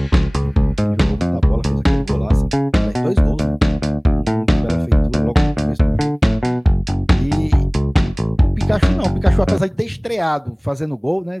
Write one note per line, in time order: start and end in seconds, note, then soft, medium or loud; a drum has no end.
0.12 0.26 C#2 medium
0.12 kick loud
0.12 snare loud
0.35 0.49 C#2 medium
0.35 closed hi-hat medium
0.56 0.70 C#2 medium
0.56 kick loud
0.78 0.92 G#2 medium
0.78 closed hi-hat medium
0.99 1.14 C#2 medium
0.99 kick loud
0.99 snare loud
1.21 1.35 F2 medium
1.21 closed hi-hat medium
1.43 1.58 C#2 medium
1.43 kick loud
1.64 1.79 C#2 medium
1.64 closed hi-hat medium
1.85 2.00 C#3 medium
1.85 kick loud
1.85 snare loud
2.08 2.23 C#2 medium
2.08 closed hi-hat medium
2.30 2.45 C#2 medium
2.30 kick loud
2.51 2.67 C#3 medium
2.51 closed hi-hat medium
2.74 2.88 G#2 medium
2.74 kick loud
2.74 snare loud
2.95 3.10 B2 medium
2.95 closed hi-hat medium
3.17 3.32 D2 medium
3.17 kick loud
3.39 3.54 D2 medium
3.39 closed hi-hat medium
3.61 3.76 D2 medium
3.61 kick loud
3.61 snare loud
3.82 3.97 D2 medium
3.82 closed hi-hat medium
4.05 4.20 D2 medium
4.05 kick loud
4.27 4.41 A2 medium
4.27 closed hi-hat medium
4.48 4.63 D2 medium
4.48 kick loud
4.48 snare loud
4.69 4.83 E2 medium
4.69 closed hi-hat medium
4.92 5.06 D2 medium
4.92 kick loud
5.14 5.28 D2 medium
5.14 closed hi-hat medium
5.36 5.50 D3 medium
5.36 kick loud
5.36 snare loud
5.57 5.71 D2 medium
5.57 closed hi-hat medium
5.79 5.94 D2 medium
5.79 kick loud
5.99 6.14 D3 medium
5.99 closed hi-hat medium
6.22 6.37 A2 medium
6.22 kick loud
6.22 snare loud
6.43 6.57 B2 medium
6.43 snare soft
6.43 closed hi-hat medium
6.66 6.80 F#1 medium
6.66 kick loud
6.87 7.02 F#1 medium
6.87 closed hi-hat medium
7.09 7.23 F#1 medium
7.09 kick loud
7.09 snare loud
7.32 7.46 F#1 medium
7.32 closed hi-hat loud
7.52 7.67 F#1 medium
7.52 kick loud
7.74 7.89 C#2 medium
7.74 closed hi-hat medium
7.95 8.10 F#1 medium
7.95 kick loud
7.95 snare loud
8.17 8.33 A1 medium
8.17 closed hi-hat medium
8.39 8.53 F#1 medium
8.39 kick loud
8.61 8.75 F#1 medium
8.61 closed hi-hat medium
8.83 8.97 F#2 medium
8.83 kick loud
8.83 snare loud
9.04 9.19 F#1 medium
9.04 closed hi-hat medium
9.26 9.41 F#1 medium
9.26 kick loud
9.48 9.58 F#2 medium
9.48 closed hi-hat medium